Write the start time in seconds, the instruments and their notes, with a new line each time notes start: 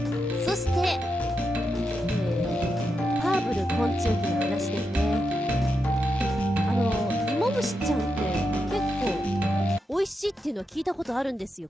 Already playing: upright bass A#1
0.12 grand piano D3 D4 D5, vibraphone A#4, high bongo, high conga, long guiro
0.30 grand piano F3 F4 A4, vibraphone C5, high conga, high timbale
0.47 high bongo, high conga, high timbale, short guiro, claves
0.65 upright bass F2, grand piano F3 F4 A4, vibraphone G5, high conga, short guiro
0.83 high bongo, high conga, high timbale, long guiro, claves
1.01 grand piano F3 F4 A4, vibraphone F5, high conga, high timbale
1.19 upright bass A#1, high bongo, low bongo, high conga, short guiro
1.37 grand piano D3 D4 D5, high conga, high timbale, short guiro
1.55 vibraphone D#5, high bongo, high conga, high timbale, long guiro, claves
1.67 high conga
1.73 grand piano F3 F4 A4, high bongo
1.79 high conga
1.90 vibraphone D5, high bongo, high timbale, short guiro
2.03 low conga
2.09 upright bass A#2, grand piano D3 D4 D5, high timbale, short guiro, claves
2.15 low conga
2.26 vibraphone C5, high bongo, low conga, long guiro
2.38 vibraphone D#5, low conga
2.44 upright bass A2, grand piano F3 F4 A4, vibraphone D5 F5, high timbale
2.51 low conga
2.62 upright bass A#2, low bongo, low conga, low timbale, short guiro, claves
2.80 grand piano D3 D4 D5, low bongo, low timbale, short guiro
2.87 low conga
2.98 grand piano D3 D4 D5, vibraphone G5, high bongo, high conga, long guiro
3.16 high conga, high timbale
3.34 grand piano F3 F4 G4, high bongo, high conga, high timbale, low timbale, short guiro, claves
3.52 upright bass F2, high conga, short guiro
3.69 grand piano D3 D4 D5, vibraphone G5, high bongo, high conga, low conga, high timbale, long guiro, claves
3.88 grand piano F3 F4 G4, vibraphone F5, high conga
4.06 upright bass G2, high bongo, low bongo, high conga, high timbale, low timbale, short guiro
4.23 grand piano D3 D4 D5, vibraphone F5, high conga, high timbale, short guiro
4.35 vibraphone C#5
4.41 vibraphone D5, high bongo, high conga, high timbale, long guiro, claves
4.59 grand piano F3 F4 G4, high bongo, high conga
4.77 high bongo, high conga, high timbale, low timbale, short guiro
4.95 upright bass D2, grand piano D3 D4 D5, vibraphone F5, high conga, high timbale, short guiro, claves
5.13 high bongo, high conga, long guiro
5.30 grand piano F3 F4 G4, vibraphone F5, high bongo, high conga, high timbale
5.48 upright bass C2, grand piano D3 D4 D5, high bongo, low bongo, high conga, high timbale, low timbale, short guiro, claves
5.67 high bongo, high conga, short guiro
5.84 grand piano D#3 D#4 D#5, vibraphone G5, high bongo, high conga, long guiro
6.03 high conga, high timbale
6.20 grand piano G3 G4 A#4, high bongo, high conga, high timbale, low timbale, short guiro, claves
6.38 upright bass G2, high conga, short guiro
6.56 grand piano D#3 D#4 D#5, vibraphone G5, high bongo, high conga, low conga, high timbale, long guiro, claves
6.73 grand piano G3 G4 A#4, vibraphone F5, high conga
6.92 upright bass A2, high bongo, low bongo, high conga, high timbale, low timbale, short guiro
7.09 grand piano D#3 D#4 D#5, vibraphone F5, high conga, high timbale, short guiro
7.27 vibraphone D5, high bongo, high timbale, long guiro, claves
7.45 grand piano G3 G4 A4, high bongo, high conga
7.63 high bongo, high conga, high timbale, low timbale, short guiro
7.80 upright bass D2, grand piano D3 D4 D5, vibraphone F#5, high conga, high timbale, short guiro, claves
7.99 high bongo, high conga, high timbale, long guiro
8.16 grand piano F#3 F#4 A4, vibraphone F#5, high bongo, high conga, low timbale
8.34 upright bass G1, grand piano D3 D4 D5, low bongo, high conga, low timbale, short guiro, claves
8.53 low bongo, high conga, low timbale, short guiro
8.70 grand piano D3 D4 D5, vibraphone G5, high bongo, high conga, long guiro
8.89 high conga, high timbale
9.06 grand piano F3 F4 G4, high bongo, high conga, high timbale, low timbale, short guiro, claves
9.24 upright bass G2, high conga, short guiro
9.41 grand piano D3 D4 D5, vibraphone G5, high bongo, high conga, low conga, high timbale, long guiro, claves
9.54 vibraphone D#5
9.59 grand piano F3 F4 G4, vibraphone F5, high conga